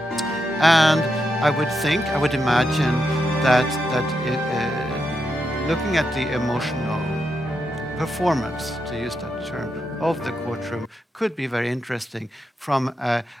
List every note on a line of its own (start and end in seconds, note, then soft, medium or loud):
0.00 0.14 A#3 medium
0.00 0.10 G4 medium
0.00 0.14 G4 medium
0.00 0.13 A#4 medium
0.00 0.14 D5 medium
0.00 0.14 G5 loud
0.00 0.14 D6 medium
0.11 1.64 A#1 medium
0.11 2.43 A#2 loud
0.11 4.73 G3 medium
0.11 1.65 G3 loud
0.11 0.48 A#3 medium
0.11 0.92 D4 medium
0.11 4.73 G4 loud
0.11 1.65 G4 medium
0.11 1.67 G4 loud
0.11 2.44 D5 loud
0.11 1.65 D5 medium
0.11 0.48 A#5 loud
0.11 0.52 A#5 loud
0.11 2.44 G6 loud
0.30 0.61 A#3 medium
0.50 0.81 G3 medium
0.50 1.66 A3 loud
0.50 1.67 A5 loud
0.50 1.65 A5 loud
0.70 1.01 G4 medium
0.89 1.31 C4 loud
0.89 1.20 D5 loud
1.09 1.40 G4 medium
1.28 2.48 A#3 loud
1.28 1.60 G5 medium
1.48 1.79 D6 medium
1.67 2.48 D2 medium
1.67 2.46 G3 loud
1.67 2.48 G3 loud
1.67 2.46 G4 loud
1.67 2.46 G4 medium
1.67 2.47 D5 medium
1.67 1.99 G5 loud
1.67 2.49 G5 loud
1.67 2.48 G5 loud
1.88 2.20 G4 medium
2.08 2.40 D5 medium
2.29 2.48 G4 medium
2.47 4.86 D#2 loud
2.47 4.05 G3 loud
2.47 4.05 C4 medium
2.47 2.88 D#4 loud
2.47 4.04 G4 medium
2.47 4.05 G4 medium
2.47 4.85 C5 medium
2.47 4.05 C5 medium
2.47 2.89 D#6 loud
2.47 2.87 D#6 loud
2.47 3.30 G6 medium
2.69 3.00 D#3 medium
2.87 3.20 G3 medium
2.87 4.08 D4 loud
2.87 4.08 D6 loud
2.87 4.06 D6 loud
3.08 3.39 G4 medium
3.28 3.60 C5 medium
3.28 3.69 A6 loud
3.48 3.80 G4 medium
3.68 4.00 G5 medium
3.68 4.61 G6 medium
3.87 4.20 C6 medium
4.07 4.88 G3 loud
4.07 4.90 G3 loud
4.07 4.51 C4 medium
4.07 4.88 G4 loud
4.07 4.88 G4 medium
4.07 4.88 C5 medium
4.07 4.91 G5 loud
4.07 4.90 G5 loud
4.07 4.41 G5 medium
4.30 4.62 G4 medium
4.49 4.92 A#3 medium
4.49 4.83 C5 medium
4.70 4.90 G4 medium
4.88 6.53 D2 medium
4.88 6.53 D2 loud
4.88 6.52 A3 medium
4.88 6.52 A3 loud
4.88 5.71 A3 medium
4.88 6.52 D4 loud
4.88 5.29 D4 loud
4.88 6.52 F#4 medium
4.88 6.53 F#4 medium
4.88 6.57 D5 medium
4.88 5.67 D5 medium
4.88 5.32 D6 loud
4.88 5.29 D6 loud
4.88 6.58 F#6 loud
5.12 5.43 A2 medium
5.29 5.64 A3 medium
5.29 5.71 C4 loud
5.29 5.70 C6 loud
5.29 5.72 C6 loud
5.51 5.84 F#4 medium
5.70 6.12 A#3 medium
5.70 6.59 D4 medium
5.70 6.55 C5 medium
5.70 6.05 D5 medium
5.70 6.14 A#5 medium
5.70 6.13 A#5 loud
5.93 6.26 A4 medium
6.11 6.56 A3 medium
6.11 6.48 F#5 medium
6.11 6.56 A5 loud
6.11 6.57 A5 medium
6.34 6.56 D6 medium
6.55 7.44 D#2 medium
6.55 7.47 D#2 medium
6.55 7.47 G3 medium
6.55 7.47 A#3 medium
6.55 7.03 C4 medium
6.55 7.47 D#4 medium
6.55 7.47 G4 medium
6.55 7.47 A#4 medium
6.55 7.47 D#5 medium
6.55 7.47 G5 medium
6.55 7.15 G5 medium
6.55 7.49 G6 medium
6.78 7.15 A#2 medium
7.01 7.38 G3 medium
7.01 7.47 A#3 medium
7.24 7.47 G4 medium
7.46 10.16 D2 medium
7.46 10.00 D2 medium
7.46 9.96 D3 medium
7.46 9.78 F#3 medium
7.46 9.82 A3 medium
7.46 9.96 D4 medium
7.46 9.86 A4 medium
7.46 10.00 A4 medium
7.46 9.86 D5 medium
7.46 9.95 D5 medium
7.46 9.77 F#5 medium
7.46 9.74 F#5 medium
7.46 8.30 A6 medium
7.56 7.63 D3 soft
7.65 8.06 A2 medium
7.65 7.71 D3 soft
7.81 7.89 D3 soft
7.90 7.98 D3 soft
7.90 8.29 A3 medium
7.99 8.07 D3 soft
8.08 8.16 D3 medium
8.15 8.24 D3 medium
8.15 8.53 D4 medium
8.25 8.33 D3 medium
8.34 8.42 D3 medium
8.39 8.76 D5 medium
8.39 8.87 F#6 medium
8.43 8.50 D3 medium
8.51 8.59 D3 medium
8.60 8.68 D3 medium
8.60 8.99 A4 medium
8.69 8.77 D3 medium
8.79 8.86 D3 medium
8.84 8.95 D3 medium
8.84 9.22 D5 medium
8.84 9.35 D6 medium
8.96 9.04 D3 medium
9.05 9.13 D3 medium
9.05 9.45 D6 medium
9.14 9.21 D3 medium
9.23 9.31 D3 medium
9.30 9.39 D3 medium
9.30 9.68 D5 medium
9.30 9.80 F#6 medium
9.41 9.48 D3 medium
9.49 9.57 D3 medium
9.49 9.91 A4 medium
9.58 9.65 D3 medium
9.67 9.74 D3 medium
9.75 9.83 D3 medium
9.75 10.12 D5 medium
9.75 10.21 G6 medium
9.84 9.91 D3 medium
9.92 10.00 D3 loud
9.98 10.07 D3 loud
9.98 10.20 D4 medium
10.08 10.16 D3 loud
10.20 10.86 G1 medium
10.20 10.86 G2 medium
10.20 10.86 A#3 medium
10.20 10.51 A#3 medium
10.20 10.86 D4 medium
10.20 10.86 G4 medium
10.20 10.86 A#4 medium
10.20 10.50 D5 medium
10.20 10.78 D5 medium
10.20 10.84 D5 medium
10.20 10.79 D5 medium
10.20 10.78 A#5 medium
10.20 10.78 D6 medium
10.40 10.73 A#3 medium
10.60 10.86 D4 medium
10.81 10.86 A#3 medium
10.81 10.86 C5 medium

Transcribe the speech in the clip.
And I would think, I would imagine that, that uh, looking at the emotional performance, to use that term, of the courtroom could be very interesting from a,